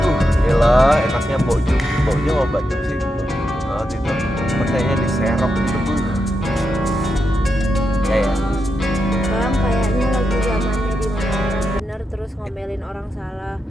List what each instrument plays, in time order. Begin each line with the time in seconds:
Already playing: clean electric guitar D3 G3 F#5, guzheng C#4 E4 A#4 C#5 F#5
0.02 guzheng F#4, shaker
0.20 upright bass E1, guzheng C#5, shaker
0.32 kick, shaker
0.49 guzheng C#5, muted conga, high conga, low conga, shaker
0.62 guzheng F#4, shaker
0.79 guzheng A#4, low conga, shaker
0.91 upright bass E1, clean electric guitar D3 G3 F#4, high conga, shaker
1.09 guzheng F#4, muted conga, shaker
1.21 shaker
1.39 muted conga, high conga, low conga, shaker
1.51 upright bass B1, shaker
1.67 clean electric guitar D3 G3, guzheng A#4, kick, high conga, low conga, shaker
1.71 clean electric guitar F#4
1.80 guzheng F#4, finger snap, shaker
1.98 kick, low conga, shaker
2.11 shaker
2.29 guzheng F#4, shaker
2.40 upright bass F#1, ambient pad C#3 G3 A#3 E4 F#5, guzheng F#4, shaker
2.59 shaker
2.70 guzheng C#5, shaker
2.88 shaker
3.00 guzheng C#4, shaker
3.19 shaker
3.28 clean electric guitar E3 A#3 G4, shaker
3.48 guzheng G4, shaker
3.60 shaker
3.78 shaker
3.90 shaker
4.05 clean electric guitar E3 G3 A#3, guzheng C#5, shaker
4.20 shaker
4.37 guzheng A#4, shaker
4.49 guzheng F#5, shaker
4.67 guzheng E4, shaker
4.78 upright bass F#1, guzheng F#4, shaker
4.96 guzheng C#5, shaker
5.08 shaker
5.26 guzheng C#5, shaker
5.38 guzheng F#4, shaker
5.56 guzheng A#4, shaker
5.67 clean electric guitar E3 A#3 G4, shaker
5.86 guzheng F#4, shaker
5.97 shaker
6.15 shaker
6.27 shaker
6.43 clean electric guitar E3 A#3, guzheng C#5, shaker
6.47 clean electric guitar G3
6.56 guzheng F#4, shaker
6.74 shaker
6.86 shaker
7.04 guzheng F#4, shaker
7.15 upright bass G1, ambient pad D3 G3 B3, guzheng F#4, shaker
7.34 shaker
7.45 guzheng C#5, shaker
7.64 shaker
7.75 guzheng C#4, shaker
7.94 shaker
8.03 clean electric guitar E3 B3 G4, shaker
8.23 guzheng G4, shaker
8.35 shaker
8.53 shaker
8.65 shaker
8.80 clean electric guitar E3 G3 B3, guzheng C#5, shaker
8.95 shaker
9.12 guzheng A#4, shaker
9.24 guzheng F#5, shaker
9.41 guzheng E4, shaker
9.53 upright bass G1, guzheng F#4, shaker
9.71 guzheng C#5, shaker
9.83 shaker
10.01 guzheng C#5, shaker
10.13 guzheng F#4, shaker
10.30 guzheng A#4, shaker
10.41 clean electric guitar E3 B3 G4, shaker
10.60 guzheng F#4, shaker
10.73 shaker
10.91 shaker
11.02 shaker
11.17 clean electric guitar E3 B3, guzheng C#5, shaker
11.21 clean electric guitar G3
11.32 guzheng F#4, shaker
11.50 shaker
11.62 shaker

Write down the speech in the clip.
Aduh elah enaknya Mbak Jum. Mbak Jum apa Mbak Jum sih. Waktu itu petenya diserok gitu buh ya ya. Terus? Bang kayaknya lagi zamannya di mana orang bener terus ngomelin orang salah.